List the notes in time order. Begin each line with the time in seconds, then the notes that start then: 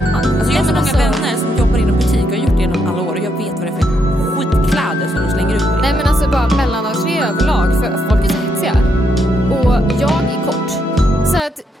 Already playing: F#1 E3 F#3 A3 C#4 E4 F#4 A4 B4
0.06 F#6
0.19 E3 G3 F#6
0.23 G1 G3 B3 C#4 F#4 C#5 E6, closed hi-hat
0.92 B1 E3 G3 B3 C#4 A4, kick
1.13 clap, closed hi-hat
1.56 B1 E3 G3 B3 C#4 F#4, kick
2.01 B4, closed hi-hat
2.47 E2, kick
2.74 G2, cross-stick
3.80 F#1 E3 F#3 A3 C#4 E4 F#4 A4 C#5 E5 E6, kick, closed hi-hat
4.50 G1 E3 F#3 A3 C#4 F#4, kick
4.72 G6, snare, closed hi-hat
5.14 A1 E3 F#3 A3 C#4 D#4 F#6
5.25 E4
5.59 B4 E6, closed hi-hat
6.05 B1 D6, kick
6.33 cross-stick
6.50 C#6, snare, closed hi-hat
6.93 E3 F#3 A3 C#4 F#4 E6, closed hi-hat
7.21 F#6
7.38 G1 E3 G3 B3 C#4 F#4 C#5, closed hi-hat
8.09 A1 E3 G3 B3 C#4 F#4, kick
8.19 G4
8.29 snare, closed hi-hat
8.74 B1, kick
9.17 B4, closed hi-hat
9.62 C#2 E3 G3 B3 C#4 A4 E5, kick
9.90 cross-stick
10.08 G5, snare, closed hi-hat
10.52 B5, closed hi-hat
10.96 F#1 E3 F#3 A3 C#4 F#4 A4 C#5 E6, kick, closed hi-hat